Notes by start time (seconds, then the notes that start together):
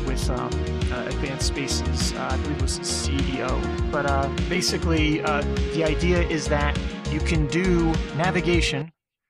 Already playing: G#3 A#3 D#4 F4
0.07 G#1 G#3, closed hi-hat
0.22 D#2 F#3 D#4 F#4, kick, closed hi-hat
0.37 D#3, closed hi-hat
0.52 D#2 A#3, closed hi-hat
0.66 D#2 D#3, closed hi-hat
0.81 D#2, kick, snare, closed hi-hat
0.96 A#3, closed hi-hat
1.11 A#1 D#3, closed hi-hat
1.26 D#2 F#4, closed hi-hat
1.41 D#2 F4, kick, closed hi-hat
1.56 D#3, closed hi-hat
1.70 D#2 A#3, closed hi-hat
1.85 D#2 D#3, closed hi-hat
2.00 D#2, kick, snare, closed hi-hat
2.15 A#3, closed hi-hat
2.30 D#2 D#3 F4, open hi-hat
2.45 D#2 F#4, closed hi-hat
2.60 D#2 F4, kick, closed hi-hat
2.74 D#3, closed hi-hat
2.89 D#2 A#3, closed hi-hat
3.04 D#2 D#3, closed hi-hat
3.19 D#2, kick, snare, closed hi-hat
3.34 A#3, snare, closed hi-hat
3.49 A#1 D#3, closed hi-hat
3.63 D#2 F#4, closed hi-hat
3.78 D#2, kick, closed hi-hat
3.93 D#3, closed hi-hat
4.08 D#2 A#3, closed hi-hat
4.23 D#2 D#3, closed hi-hat
4.38 D#2, kick, snare, closed hi-hat
4.53 A#3, closed hi-hat
4.67 D#2 D#3, open hi-hat
4.82 D#2 F#4, closed hi-hat
4.97 C#2 F3 G#3 C#4 G#4, kick, closed hi-hat
5.12 C#3, closed hi-hat
5.27 C#2 G#3, closed hi-hat
5.42 C#2 C#3, closed hi-hat
5.57 C#2, kick, snare, closed hi-hat
5.71 G#3, closed hi-hat
5.86 G#1 C#3, closed hi-hat
6.01 C#2 F4, closed hi-hat
6.16 C#2 A#4, kick, closed hi-hat
6.31 C#3, closed hi-hat
6.46 C#2 G#3, closed hi-hat
6.61 C#2 C#3, closed hi-hat
6.75 C#2, kick, snare, closed hi-hat
6.90 G#3, closed hi-hat
7.05 C#2 C#3 A#4, open hi-hat
7.20 C#2 F4, closed hi-hat
7.35 G#1 D#3 G#3 A#3, kick, closed hi-hat
7.50 D#3, closed hi-hat
7.64 G#1 A#3, closed hi-hat
7.79 G#1 D#3, closed hi-hat
7.94 G#1, kick, snare, closed hi-hat
8.09 A#3, snare, closed hi-hat
8.24 D#2 D#3, closed hi-hat
8.39 G#1 G#4, closed hi-hat
8.54 A#1 C#3 F3 A#3, kick, closed hi-hat
8.68 C#3, closed hi-hat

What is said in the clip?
with um, uh, Advanced Space's, uh, I believe it was his CEO. But uh, basically, uh, the idea is that you can do navigation